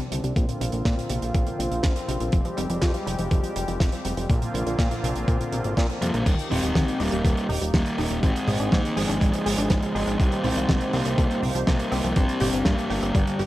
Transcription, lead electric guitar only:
6.02 6.25 G3 medium
6.02 6.25 A#3 medium
6.26 6.34 D#3 medium
6.26 6.33 G3 medium
6.51 6.97 G#3 medium
6.51 7.00 C4 loud
7.00 7.46 G3 medium
7.00 7.46 A#3 loud
7.74 8.20 G3 medium
7.74 8.20 A#3 loud
8.23 8.69 G#3 medium
8.23 8.74 C4 loud
8.73 8.96 D#3 medium
8.73 8.97 A#3 loud
8.97 9.92 F3 medium
8.97 9.94 G#3 loud
9.95 10.18 F3 medium
9.95 10.20 G#3 medium
10.20 10.43 D#3 medium
10.20 10.43 G3 medium
10.44 10.90 G#3 medium
10.44 10.93 C4 loud
10.93 11.40 G3 medium
10.93 11.39 A#3 medium
11.67 12.13 G3 medium
11.67 12.16 A#3 loud
12.16 12.63 G3 medium
12.16 12.65 C4 loud
12.65 13.12 G3 medium
12.65 13.16 A#3 loud
13.15 13.46 D3 medium
13.15 13.46 G3 medium

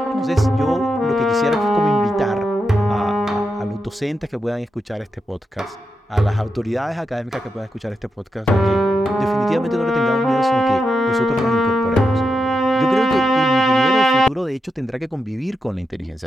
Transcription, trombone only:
0.06 0.11 C4 medium
0.13 0.18 C4 medium
0.20 0.26 C4 soft
0.27 0.33 C4 medium
0.36 0.41 C4 soft
0.43 0.49 C4 medium
0.49 0.55 C4 medium
0.59 0.64 C4 medium
0.66 0.71 C4 medium
0.74 0.77 C4 medium
0.74 0.99 C4 medium
0.97 1.58 A#3 medium
1.56 2.14 G#3 medium
2.12 2.64 G3 medium
2.62 2.73 A#3 medium
2.72 3.86 G#3 medium
8.49 9.09 G3 medium
9.08 9.59 G#3 medium
9.57 9.66 C4 medium
9.64 10.26 A#3 loud
10.24 10.84 C4 loud
10.83 11.40 A#3 medium
11.41 11.94 A#3 medium
11.98 14.28 C4 loud

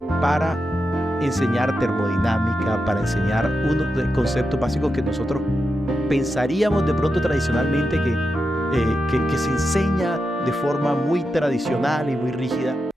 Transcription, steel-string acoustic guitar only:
0.09 0.49 F3 medium
0.09 0.50 C4 medium
0.09 0.51 D#4 medium
0.09 0.52 A4 medium
0.50 0.91 F3 medium
0.50 0.92 C4 medium
0.50 0.93 D#4 medium
0.50 0.93 A4 medium
0.92 1.32 F3 medium
0.92 1.34 C4 medium
0.92 1.35 D#4 medium
0.92 1.35 A4 medium
1.33 1.55 F3 medium
1.33 1.56 C4 medium
1.33 1.55 D#4 medium
1.33 1.53 A4 medium
1.54 1.98 C4 soft
1.54 1.97 D#4 soft
1.54 1.95 A4 soft
1.96 2.58 C4 soft
1.96 2.59 D#4 soft
1.96 2.59 A4 medium
2.58 2.98 F3 medium
2.58 2.99 C4 medium
2.58 3.00 D#4 medium
2.58 3.01 A4 medium
2.99 3.20 F3 medium
2.99 3.21 C4 medium
2.99 3.21 D#4 medium
2.99 3.19 A4 medium
3.20 3.42 C4 soft
3.20 3.42 D#4 soft
3.20 3.41 A4 soft
3.41 3.83 C3 medium
3.41 3.83 D#3 medium
3.41 3.81 G3 medium
3.41 3.83 C4 medium
3.41 3.84 G4 medium
3.82 4.24 G3 medium
3.82 4.24 C4 medium
3.82 4.25 G4 medium
4.24 4.65 C3 medium
4.24 4.65 D#3 medium
4.24 4.63 G3 medium
4.24 4.65 C4 medium
4.24 4.66 G4 medium
4.65 4.85 G3 medium
4.65 4.86 C4 medium
4.65 4.85 D4 medium
4.65 4.84 G4 medium
4.85 5.28 G3 soft
4.85 5.27 C4 soft
4.85 5.26 D4 medium
4.85 5.25 G4 medium
5.26 5.87 G3 soft
5.26 5.88 C4 medium
5.26 5.88 D4 medium
5.26 5.88 G4 medium
5.87 6.28 C3 medium
5.87 6.29 D#3 medium
5.87 6.27 G3 medium
5.87 6.28 C4 medium
5.87 6.29 D4 medium
5.87 6.30 G4 medium
6.28 6.49 G3 medium
6.28 6.49 C4 medium
6.28 6.49 D4 medium
6.28 6.48 G4 medium
6.49 6.69 G3 soft
6.49 6.70 C4 soft
6.49 6.70 D4 soft
6.49 6.70 G4 soft
6.69 7.11 D#3 medium
6.69 7.09 G3 medium
6.69 7.10 A#3 medium
6.69 7.12 G4 medium
7.10 7.51 G3 medium
7.10 7.51 A#3 medium
7.10 7.52 D#4 medium
7.10 7.52 G4 medium
7.51 7.93 D#3 medium
7.51 7.91 G3 medium
7.51 7.92 A#3 medium
7.51 7.94 D#4 medium
7.51 7.94 G4 medium
7.92 8.13 G3 medium
7.92 8.14 A#3 medium
7.92 8.14 D#4 medium
7.92 8.12 G4 medium
8.13 8.56 A#3 soft
8.13 8.55 D#4 soft
8.13 8.53 G4 medium
8.54 9.16 A#3 soft
8.54 9.17 D#4 soft
8.54 9.16 G4 medium
9.16 9.58 D#3 medium
9.16 9.56 G3 medium
9.16 9.57 A#3 medium
9.16 9.58 D#4 medium
9.16 9.59 G4 medium
9.57 9.78 G3 medium
9.57 9.79 A#3 medium
9.57 9.78 D#4 medium
9.57 9.76 G4 medium
9.78 9.98 A#3 soft
9.78 10.00 D#4 soft
9.78 9.99 G4 soft
9.99 10.38 F3 medium
9.99 10.40 A#3 medium
9.99 10.41 D4 medium
9.99 10.42 A#4 medium
10.40 10.80 F3 medium
10.40 10.81 A#3 medium
10.40 10.82 D4 medium
10.40 10.83 A#4 medium
10.82 11.22 F3 medium
10.82 11.23 A#3 medium
10.82 11.24 D4 medium
10.82 11.25 A#4 medium
11.23 11.44 F3 medium
11.23 11.45 A#3 medium
11.23 11.45 D4 medium
11.23 11.43 A#4 medium
11.44 11.66 A#3 soft
11.44 11.66 D4 medium
11.44 11.66 A#4 medium
11.65 11.87 F3 medium
11.65 11.87 C4 medium
11.65 11.87 F4 medium
11.65 11.85 A4 medium
11.86 12.51 C4 soft
11.86 12.51 F4 medium
11.86 12.51 A4 medium
12.51 12.91 F3 medium
12.51 12.91 C4 medium
12.51 12.91 F4 medium
12.51 12.91 A4 medium

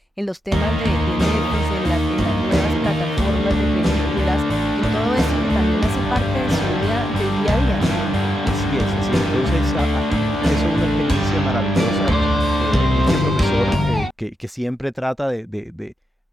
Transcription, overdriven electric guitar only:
0.53 0.84 D#3 medium
0.53 0.85 A#3 medium
0.53 0.85 D#4 loud
0.85 1.19 D#3 medium
0.85 1.19 A#3 medium
0.85 1.20 D#4 medium
1.20 1.52 D#3 medium
1.20 1.52 A#3 medium
1.20 1.52 D#4 medium
1.53 1.83 D#3 medium
1.53 1.84 A#3 medium
1.53 1.84 D#4 medium
1.84 2.17 D#3 medium
1.84 2.17 A#3 medium
1.84 2.18 D#4 medium
2.18 2.49 D#3 medium
2.18 2.49 A#3 medium
2.18 2.50 D#4 medium
2.50 2.82 D#3 medium
2.50 2.83 A#3 medium
2.50 2.83 D#4 medium
2.84 3.15 D#3 medium
2.84 3.16 A#3 medium
2.84 3.16 D#4 medium
3.17 3.49 D3 medium
3.17 3.50 A3 medium
3.17 3.51 D4 medium
3.50 3.82 D3 medium
3.50 3.83 A3 medium
3.50 3.83 D4 medium
3.83 4.17 D3 medium
3.83 4.18 A3 medium
3.83 4.18 D4 medium
4.18 4.49 D3 medium
4.18 4.50 A3 medium
4.18 4.50 D4 medium
4.50 4.81 D3 medium
4.50 4.82 A3 medium
4.50 4.82 D4 loud
4.82 5.15 D3 medium
4.82 5.16 A3 medium
4.82 5.17 D4 medium
5.16 5.47 D3 medium
5.16 5.49 A3 medium
5.16 5.49 D4 medium
5.49 5.80 D3 medium
5.49 5.82 A3 medium
5.49 8.99 D4 medium
5.82 6.14 G2 medium
5.82 6.14 D3 medium
5.82 6.14 G3 medium
6.15 6.47 G2 medium
6.15 6.47 D3 medium
6.15 6.47 G3 medium
6.48 6.80 G2 medium
6.48 6.80 D3 medium
6.48 6.81 G3 loud
6.81 7.12 G2 medium
6.81 7.13 D3 medium
6.81 7.13 G3 medium
7.13 7.46 G2 medium
7.13 7.47 D3 medium
7.13 7.47 G3 medium
7.47 7.78 G2 medium
7.47 7.79 D3 medium
7.47 7.79 G3 medium
7.79 8.12 G2 medium
7.79 8.12 D3 medium
7.79 8.13 G3 medium
8.13 8.44 G2 medium
8.13 8.44 D3 medium
8.13 8.45 G3 medium
8.45 8.77 G2 medium
8.45 8.77 D3 medium
8.45 8.77 G3 medium
8.78 9.10 G2 medium
8.78 9.10 D3 medium
8.78 9.10 G3 medium
9.11 9.42 G2 medium
9.11 9.43 D3 medium
9.11 9.43 G3 medium
9.43 9.76 G2 medium
9.43 9.76 D3 medium
9.43 9.76 G3 medium
9.77 10.09 D3 medium
9.77 10.09 A3 medium
9.77 10.09 D4 medium
10.10 10.41 D3 medium
10.10 10.42 A3 medium
10.10 10.42 D4 medium
10.42 10.74 D3 medium
10.42 10.75 A3 medium
10.42 10.75 D4 medium
10.76 11.07 D3 medium
10.76 11.08 A3 medium
10.76 11.08 D4 medium
11.10 12.08 G2 medium
11.10 12.06 D3 medium
11.10 12.07 G3 medium
12.07 12.72 D3 medium
12.07 12.73 A3 medium
12.07 12.73 D4 medium
12.72 13.05 C3 medium
12.72 13.06 G3 medium
12.72 13.06 C4 medium
13.07 13.34 G2 medium
13.07 13.34 D3 medium
13.40 13.72 G3 medium
13.40 13.72 D4 medium
13.40 13.72 G4 medium
13.72 13.99 G2 medium
13.72 13.99 D3 medium

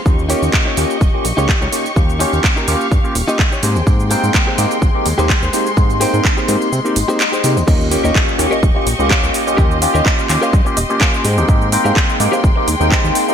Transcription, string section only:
0.06 3.59 G4 medium
0.06 1.95 D#5 medium
0.06 3.59 C#6 medium
1.96 3.61 F5 medium
3.63 7.64 G#3 medium
3.63 5.52 G5 medium
3.63 7.64 C6 medium
7.68 11.21 G4 medium
7.68 11.21 D#5 medium
7.68 9.56 C#6 medium
9.58 13.34 C6 medium
11.25 13.34 G#3 medium
11.25 13.34 G5 medium

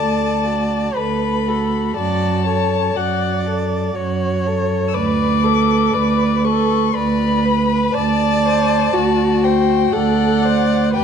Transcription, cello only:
0.00 0.86 D2 soft
0.96 1.85 D2 soft
1.97 2.84 F#2 medium
2.96 3.84 F#2 soft
3.96 4.83 F#2 medium
4.96 5.84 D2 medium
5.95 6.83 D2 medium
6.95 7.83 D2 medium
7.95 8.82 D2 medium
8.94 9.81 D2 medium
9.93 10.82 D2 medium
10.96 11.04 E2 medium

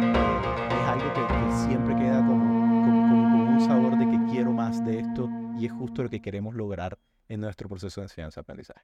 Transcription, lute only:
0.02 0.12 A#2 medium
0.02 0.12 F3 loud
0.14 0.36 A#2 loud
0.14 0.36 F3 loud
0.43 0.54 A#2 medium
0.43 0.54 F3 medium
0.56 0.68 A#2 medium
0.56 0.68 F3 medium
0.70 0.94 A#2 loud
0.70 0.94 F3 loud
0.99 1.11 A#2 medium
0.99 1.12 F3 loud
1.15 1.27 A#2 medium
1.15 1.27 F3 loud
1.29 5.85 A#2 medium
1.33 5.89 F3 medium

